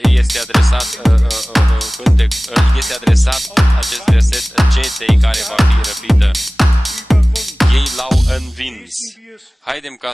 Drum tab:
HH |xxoxxxoxxxoxxxox|xxoxxxoxxxoxxxox|xxoxxxoxxxoxxxox|xxoxxxoxxxoxxxox|
CP |----x-------x---|----x-------x---|----x-------x---|----x-------x---|
FT |----------------|----------------|----------------|----------------|
BD |o---o---o---o---|o---o---o---o---|o---o---o---o---|o---o---o---o---|

HH |o---------------|
CP |----------------|
FT |o---------------|
BD |o---------------|